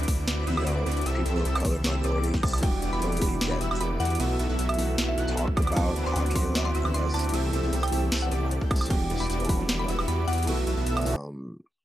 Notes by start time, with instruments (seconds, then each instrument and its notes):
0.03 closed hi-hat
0.08 detuned saw bass D2, supersaw synth C4 E4 F#4 B4 D5, digital synth lead D6, kick, open hi-hat
0.27 detuned saw bass D2, supersaw synth C4 E4 F#4 B4 D5, digital synth lead D6, snare, closed hi-hat
0.47 detuned saw bass D2, supersaw synth C4 E4 F#4 B4 E5, digital synth lead E6, closed hi-hat
0.57 detuned saw bass D2, supersaw synth C4 E4 F#4 B4 E5, digital synth lead E6, high woodblock
0.66 detuned saw bass D2, supersaw synth C4 E4 F#4 B4 D5, digital synth lead D6, closed hi-hat
0.86 detuned saw bass D2, supersaw synth C4 E4 F#4 B4 D5, digital synth lead D6, closed hi-hat
0.92 closed hi-hat
0.97 closed hi-hat
1.01 closed hi-hat
1.06 detuned saw bass C2, supersaw synth C4 E4 G4 A4 E5, digital synth lead E6, closed hi-hat
1.25 detuned saw bass C2, supersaw synth C4 E4 G4 A4 E5, digital synth lead E6, closed hi-hat
1.36 detuned saw bass C2, supersaw synth C4 E4 G4 A4 E5, digital synth lead E6
1.45 detuned saw bass C2, supersaw synth C4 E4 G4 A4 E5, digital synth lead E6, closed hi-hat
1.55 closed hi-hat, high woodblock
1.60 closed hi-hat
1.65 detuned saw bass C2, supersaw synth C4 E4 G4 A4 E5, digital synth lead E6, kick, open hi-hat
1.84 detuned saw bass C2, supersaw synth C4 E4 G4 A4 E5, digital synth lead E6, snare, closed hi-hat
2.04 detuned saw bass C2, supersaw synth C4 E4 G4 A4 D5, digital synth lead D6, closed hi-hat
2.24 closed hi-hat
2.34 detuned saw bass C2, supersaw synth C4 E4 G4 A4 G5, digital synth lead G6, kick, snare
2.43 detuned saw bass C2, supersaw synth C4 E4 G4 A4 A5, digital synth lead A6, kick, closed hi-hat, high woodblock
2.48 closed hi-hat
2.53 closed hi-hat, high woodblock
2.58 grand piano E3, closed hi-hat
2.62 detuned saw bass E1, grand piano G3 D4 F#4, supersaw synth B3 E4 F#4 G4 D5, synth pluck G5, digital synth lead D6, kick, closed hi-hat, crash
2.82 detuned saw bass E1, supersaw synth B3 E4 F#4 G4 D5, digital synth lead D6, closed hi-hat
2.93 detuned saw bass E1, supersaw synth B3 E4 F#4 G4 D5, synth pluck B5, digital synth lead D6
3.02 detuned saw bass E1, supersaw synth B3 E4 F#4 G4 D5, digital synth lead D6, closed hi-hat
3.12 closed hi-hat
3.17 grand piano E3, closed hi-hat
3.21 detuned saw bass E1, grand piano G3 D4 F#4, supersaw synth B3 E4 F#4 G4 D5, synth pluck B5, digital synth lead D6, kick, open hi-hat
3.41 detuned saw bass E1, supersaw synth B3 E4 F#4 G4 D5, digital synth lead D6, snare, closed hi-hat
3.51 synth pluck B5
3.61 detuned saw bass E1, supersaw synth B3 E4 F#4 G4 E5, digital synth lead E6, closed hi-hat
3.71 detuned saw bass E1, supersaw synth B3 E4 F#4 G4 E5, digital synth lead E6, high woodblock
3.80 detuned saw bass E1, supersaw synth B3 E4 F#4 G4 D5, synth pluck B5, digital synth lead D6, closed hi-hat
4.00 detuned saw bass E2, supersaw synth B3 E4 F#4 G4 D5, synth pluck F#5, digital synth lead D6, closed hi-hat
4.05 closed hi-hat
4.10 closed hi-hat
4.15 grand piano E3, closed hi-hat
4.19 detuned saw bass B1, grand piano A3 B3 F#4, supersaw synth B3 E4 F#4 A4 E5, digital synth lead E6, closed hi-hat, crash
4.39 detuned saw bass B1, supersaw synth B3 E4 F#4 A4 E5, digital synth lead E6, closed hi-hat
4.49 detuned saw bass B1, supersaw synth B3 E4 F#4 A4 E5, digital synth lead E6
4.59 detuned saw bass B1, supersaw synth B3 E4 F#4 A4 E5, digital synth lead E6, closed hi-hat
4.69 synth pluck E5, closed hi-hat, high woodblock
4.74 grand piano E3, closed hi-hat
4.78 detuned saw bass B1, grand piano A3 B3 F#4, supersaw synth B3 E4 F#4 A4 E5, digital synth lead E6, open hi-hat
4.98 detuned saw bass B1, supersaw synth B3 E4 F#4 A4 E5, digital synth lead E6, snare, closed hi-hat
5.09 synth pluck E5
5.17 detuned saw bass B1, supersaw synth B3 E4 F#4 A4 F#5, digital synth lead F#6, closed hi-hat
5.28 detuned saw bass B1, supersaw synth B3 E4 F#4 A4 F#5, digital synth lead F#6
5.37 detuned saw bass B1, supersaw synth B3 E4 F#4 A4 E5, digital synth lead E6, closed hi-hat
5.48 kick
5.57 detuned saw bass D2, supersaw synth C4 E4 F#4 B4 D5, digital synth lead D6, kick, closed hi-hat, high woodblock
5.62 closed hi-hat
5.67 closed hi-hat, high woodblock
5.72 grand piano E3, closed hi-hat
5.76 detuned saw bass D2, grand piano B3 C4 F#4, supersaw synth C4 E4 F#4 B4 D5, synth pluck A5, digital synth lead D6, kick, closed hi-hat, crash
5.96 detuned saw bass D2, supersaw synth C4 E4 F#4 B4 D5, digital synth lead D6, closed hi-hat
6.06 detuned saw bass D2, supersaw synth C4 E4 F#4 B4 D5, synth pluck C6, digital synth lead D6
6.16 detuned saw bass D2, supersaw synth C4 E4 F#4 B4 D5, digital synth lead D6, closed hi-hat
6.26 closed hi-hat
6.31 grand piano E3 B3, closed hi-hat
6.35 detuned saw bass D2, supersaw synth C4 E4 F#4 B4 D5, grand piano C4 F#4, synth pluck C6, digital synth lead D6, kick, open hi-hat
6.55 detuned saw bass D2, supersaw synth C4 E4 F#4 B4 D5, digital synth lead D6, snare, closed hi-hat
6.65 synth pluck C6
6.75 detuned saw bass D2, supersaw synth C4 E4 F#4 B4 E5, digital synth lead E6, closed hi-hat
6.85 detuned saw bass D2, supersaw synth C4 E4 F#4 B4 E5, digital synth lead E6, high woodblock
6.94 detuned saw bass D2, supersaw synth C4 E4 F#4 B4 D5, synth pluck C6, digital synth lead D6, closed hi-hat
7.14 detuned saw bass D2, supersaw synth C4 E4 F#4 B4 D5, synth pluck A5, digital synth lead D6, closed hi-hat
7.19 closed hi-hat
7.24 closed hi-hat
7.29 grand piano E3 A3, closed hi-hat
7.33 detuned saw bass C2, supersaw synth C4 E4 G4 A4 E5, grand piano C4 G4, digital synth lead E6, closed hi-hat, crash
7.53 detuned saw bass C2, supersaw synth C4 E4 G4 A4 E5, digital synth lead E6, closed hi-hat
7.63 detuned saw bass C2, supersaw synth C4 E4 G4 A4 E5, digital synth lead E6
7.73 detuned saw bass C2, supersaw synth C4 E4 G4 A4 E5, digital synth lead E6, closed hi-hat
7.83 synth pluck G5, closed hi-hat, high woodblock
7.88 grand piano E3 A3, closed hi-hat
7.92 detuned saw bass C2, supersaw synth C4 E4 G4 A4 E5, grand piano C4 G4, digital synth lead E6, open hi-hat
8.12 detuned saw bass C2, supersaw synth C4 E4 G4 A4 E5, digital synth lead E6, snare, closed hi-hat
8.22 synth pluck F#5
8.32 detuned saw bass C2, supersaw synth C4 E4 G4 A4 D5, digital synth lead D6, closed hi-hat
8.51 closed hi-hat
8.61 detuned saw bass C2, supersaw synth C4 E4 G4 A4 G5, digital synth lead G6, kick
8.70 detuned saw bass C2, grand piano E3 A3 C4 G4, supersaw synth C4 E4 G4 A4 A5, digital synth lead A6, kick, closed hi-hat, high woodblock
8.76 closed hi-hat
8.81 closed hi-hat, high woodblock
8.86 grand piano E3 G3, closed hi-hat
8.90 detuned saw bass E1, supersaw synth B3 E4 F#4 G4 D5, grand piano D4 F#4, synth pluck G5, digital synth lead D6, kick, closed hi-hat, crash
9.10 detuned saw bass E1, supersaw synth B3 E4 F#4 G4 D5, digital synth lead D6, closed hi-hat
9.20 detuned saw bass E1, supersaw synth B3 E4 F#4 G4 D5, synth pluck B5, digital synth lead D6
9.30 detuned saw bass E1, supersaw synth B3 E4 F#4 G4 D5, digital synth lead D6, closed hi-hat
9.40 closed hi-hat
9.45 grand piano E3 G3, closed hi-hat
9.49 detuned saw bass E1, supersaw synth B3 E4 F#4 G4 D5, grand piano D4 F#4, synth pluck B5, kick, open hi-hat
9.69 detuned saw bass E1, supersaw synth B3 E4 F#4 G4 D5, digital synth lead D6, snare, closed hi-hat
9.79 synth pluck B5
9.88 detuned saw bass E1, supersaw synth B3 E4 F#4 G4 E5, digital synth lead E6, closed hi-hat
9.99 detuned saw bass E1, supersaw synth B3 E4 F#4 G4 E5, digital synth lead E6, high woodblock
10.08 detuned saw bass E2, supersaw synth B3 E4 F#4 G4 D5, synth pluck B5, digital synth lead D6, closed hi-hat
10.27 detuned saw bass E2, supersaw synth B3 E4 F#4 G4 D5, synth pluck F#5, digital synth lead D6, closed hi-hat
10.33 closed hi-hat
10.38 closed hi-hat
10.43 grand piano E3 A3, closed hi-hat
10.47 detuned saw bass B1, supersaw synth B3 E4 F#4 A4 E5, grand piano B3 F#4, digital synth lead E6, closed hi-hat, crash
10.67 detuned saw bass B1, supersaw synth B3 E4 F#4 A4 E5, digital synth lead E6, closed hi-hat
10.77 detuned saw bass B1, supersaw synth B3 E4 F#4 A4 E5, digital synth lead E6
10.86 detuned saw bass B1, supersaw synth B3 E4 F#4 A4 E5, digital synth lead E6, closed hi-hat
10.97 synth pluck E5, closed hi-hat, high woodblock
11.01 grand piano E3 A3, closed hi-hat
11.06 detuned saw bass B1, supersaw synth B3 E4 F#4 A4 E5, grand piano B3 F#4, digital synth lead E6, open hi-hat